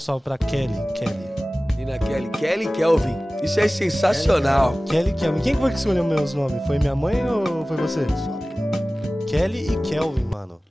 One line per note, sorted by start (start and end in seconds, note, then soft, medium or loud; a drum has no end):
0.40 0.84 A1 medium
0.40 1.42 A3 medium
0.40 1.43 E4 soft
0.40 1.43 G#4 medium
0.40 1.43 E5 medium
0.40 0.76 E5 medium
0.40 kick loud
0.40 closed hi-hat medium
0.58 closed hi-hat soft
0.58 high conga soft
0.74 1.08 D5 medium
0.74 closed hi-hat soft
0.89 muted fingered electric bass stroke soft
0.89 closed hi-hat soft
1.06 1.40 C#5 medium
1.06 cross-stick medium
1.06 closed hi-hat medium
1.06 muted conga soft
1.06 high conga medium
1.37 2.63 E5 medium
1.37 muted fingered electric bass stroke soft
1.37 closed hi-hat medium
1.37 high conga medium
1.37 low conga medium
1.53 1.68 C#2 medium
1.53 closed hi-hat soft
1.70 2.01 A1 medium
1.70 kick medium
1.70 closed hi-hat medium
1.70 muted conga soft
1.70 low conga medium
1.86 closed hi-hat soft
2.01 2.16 G#1 medium
2.01 2.52 A3 medium
2.01 2.52 E4 medium
2.01 2.52 G#4 medium
2.01 2.52 C#5 medium
2.01 kick medium
2.01 closed hi-hat medium
2.01 high conga medium
2.17 closed hi-hat soft
2.17 high conga medium
2.34 cross-stick loud
2.34 closed hi-hat medium
2.49 closed hi-hat soft
2.49 muted conga soft
2.64 2.90 A3 medium
2.64 2.90 E4 medium
2.64 2.91 G#4 medium
2.64 2.91 C#5 medium
2.64 closed hi-hat medium
2.81 closed hi-hat soft
2.96 3.12 G1 medium
2.96 3.98 G3 medium
2.96 3.98 D4 medium
2.96 3.98 F4 medium
2.96 3.99 B4 medium
2.96 kick medium
2.96 closed hi-hat medium
2.96 muted conga soft
3.01 3.32 F5 medium
3.15 high conga soft
3.30 3.64 D5 medium
3.30 muted fingered electric bass stroke soft
3.30 closed hi-hat soft
3.44 4.22 G2 medium
3.44 closed hi-hat soft
3.62 3.96 C#5 medium
3.62 cross-stick medium
3.62 closed hi-hat medium
3.62 high conga medium
3.93 5.19 D5 medium
3.93 closed hi-hat medium
3.93 high conga medium
3.93 low conga medium
4.09 closed hi-hat soft
4.26 4.54 E2 medium
4.26 kick medium
4.26 closed hi-hat medium
4.26 low conga medium
4.43 closed hi-hat soft
4.57 4.72 D2 medium
4.57 5.08 G3 medium
4.57 5.08 D4 medium
4.57 5.08 F4 medium
4.57 5.08 A4 medium
4.57 kick medium
4.57 closed hi-hat medium
4.57 high conga medium
4.74 closed hi-hat soft
4.74 high conga medium
4.90 muted fingered electric bass stroke soft
4.90 cross-stick medium
4.90 closed hi-hat medium
5.05 5.20 E2 medium
5.05 kick medium
5.05 closed hi-hat soft
5.21 5.46 G3 medium
5.21 5.47 D4 medium
5.21 5.47 F4 medium
5.21 5.47 B4 medium
5.21 closed hi-hat medium
5.38 5.51 B1 medium
5.38 closed hi-hat soft
5.53 6.54 G3 medium
5.53 6.55 C4 medium
5.53 6.55 E4 medium
5.53 6.55 C5 medium
5.53 5.80 E5 loud
5.53 kick loud
5.53 closed hi-hat medium
5.53 muted conga soft
5.70 high conga soft
5.80 5.86 C#5 medium
5.86 6.19 D5 medium
5.86 closed hi-hat medium
6.01 muted fingered electric bass stroke soft
6.01 closed hi-hat soft
6.17 6.50 C5 medium
6.17 cross-stick medium
6.17 closed hi-hat medium
6.17 high conga medium
6.34 muted conga soft
6.48 7.73 E5 medium
6.48 muted fingered electric bass stroke soft
6.48 closed hi-hat medium
6.48 high conga medium
6.48 low conga medium
6.65 6.79 E2 medium
6.65 closed hi-hat soft
6.81 7.09 C2 medium
6.81 kick medium
6.81 closed hi-hat medium
6.81 low conga medium
6.97 muted conga soft
7.13 7.27 B1 medium
7.13 7.63 G3 medium
7.13 7.64 C4 medium
7.13 7.64 E4 medium
7.13 7.20 A#4 medium
7.13 kick medium
7.13 closed hi-hat soft
7.13 high conga medium
7.20 7.67 B4 medium
7.29 closed hi-hat soft
7.29 high conga medium
7.46 cross-stick loud
7.46 closed hi-hat medium
7.61 muted conga soft
7.77 8.02 G3 medium
7.77 8.02 C4 medium
7.77 8.03 E4 medium
7.77 8.03 C5 medium
7.77 closed hi-hat medium
7.93 closed hi-hat soft
8.09 8.23 A1 medium
8.09 9.10 C#3 medium
8.09 9.10 G3 medium
8.09 9.10 E4 medium
8.09 9.10 A4 medium
8.09 8.42 F#5 loud
8.09 kick medium
8.09 closed hi-hat medium
8.09 muted conga soft
8.26 muted conga soft
8.26 high conga soft
8.41 8.57 E5 medium
8.41 muted fingered electric bass stroke soft
8.41 closed hi-hat soft
8.56 9.33 A2 medium
8.56 9.06 D5 medium
8.56 closed hi-hat soft
8.73 cross-stick medium
8.73 closed hi-hat medium
8.73 high conga medium
8.89 closed hi-hat soft
8.89 muted conga soft
9.04 9.96 A4 medium
9.04 closed hi-hat medium
9.04 high conga medium
9.04 low conga medium
9.21 closed hi-hat soft
9.36 9.65 F#2 medium
9.36 kick medium
9.36 closed hi-hat medium
9.36 low conga medium
9.67 9.83 E2 medium
9.67 10.19 G3 medium
9.67 10.19 C#4 soft
9.67 10.19 E4 medium
9.67 10.19 A4 medium
9.67 kick medium
9.67 closed hi-hat medium
9.67 high conga medium
9.84 closed hi-hat soft
9.84 high conga medium
10.00 muted fingered electric bass stroke soft
10.00 cross-stick medium
10.00 closed hi-hat medium
10.00 muted conga soft
10.16 10.31 F#2 medium
10.16 kick medium
10.16 muted conga soft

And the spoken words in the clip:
salve pra Kelly. Kelly. Menina Kelly. Kelly Kelvin. Isso é sensacional. Kelly Kelvin. Quem que foi que escolheu meus nomes? Foi minha mãe ou foi você? Sua mãe. Kelly e Kelvin, mano.